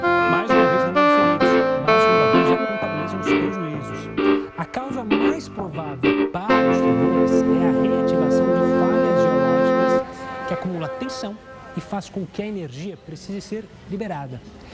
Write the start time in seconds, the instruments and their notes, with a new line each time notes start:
0.02 fingered electric bass F1, tenor saxophone F4
0.28 tonewheel organ F2 C3
0.49 fingered electric bass G1, tonewheel organ F3 A3 C4, tenor saxophone C4, clean electric guitar C4 F4 A4
0.74 tonewheel organ F2 C3
0.96 tenor saxophone D4
1.19 fingered electric bass G1, tonewheel organ F2 C3
1.40 fingered electric bass A1, tonewheel organ F3 A3 C4, tenor saxophone C4, clean electric guitar C4 F4 A4
1.87 fingered electric bass G1, tenor saxophone A3
2.11 tonewheel organ F2 C3
2.33 tonewheel organ F3 A3 C4, clean electric guitar C4 F4 A4
2.57 tonewheel organ A3 C4
2.82 fingered electric bass G1
3.26 fingered electric bass A#1, clean electric guitar D4 G4 A#4
3.74 fingered electric bass A1
4.18 clean electric guitar D4 G4 A#4
4.89 fingered electric bass G1
5.11 fingered electric bass G1, clean electric guitar D4 G4 A#4
5.58 fingered electric bass E1
6.03 clean electric guitar D4 G4 A#4
6.48 fingered electric bass F1, tonewheel organ F3 A3 C4, clean electric guitar C4 F4, tenor saxophone C4
6.53 clean electric guitar A4